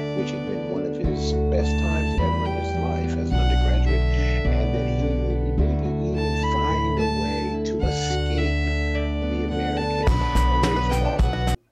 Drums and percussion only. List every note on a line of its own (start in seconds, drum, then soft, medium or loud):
10.07 kick loud
10.07 snare soft
10.07 crash medium
10.07 shaker medium
10.36 snare soft
10.36 shaker medium
10.63 snare loud
10.63 shaker medium
10.92 snare soft
10.92 shaker medium
11.19 kick medium
11.19 snare soft
11.19 shaker medium
11.47 snare soft
11.47 shaker medium